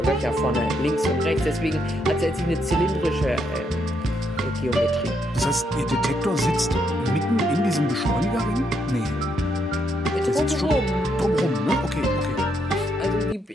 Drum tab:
RD |x-x-x-x-x-x-x-x-|x-x-x-x-x-x-x-x-|x-x-x-x-x-x-x-x-|x-x-x-x-x-x-x-x-|
SH |xxxxxxxxxxxxxxxx|xxxxxxxxxxxxxxxx|xxxxxxxxxxxxxxxx|xxxxxxxxxxxxxxxx|
SD |----r-r-----r---|----r-----r-r---|----r-r-----r---|----r-------r---|
BD |o-------o-------|o--o----o-------|o-------o-------|o-------o-------|

RD |x-x-x-x-x-x-x-x-|
SH |xxxxxxxxxxxxxxxx|
SD |----r-r-----r---|
BD |o-------o-------|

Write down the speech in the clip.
Löcher vorne links und rechts. Deswegen hat es jetzt eine zylindrische ähm, äh, Geometrie. Das heißt, Ihr Detektor sitzt mitten in diesem Beschleunigerring? Nee. Äh, drumrum. Drumrum, ne? Okay, okay. Also die,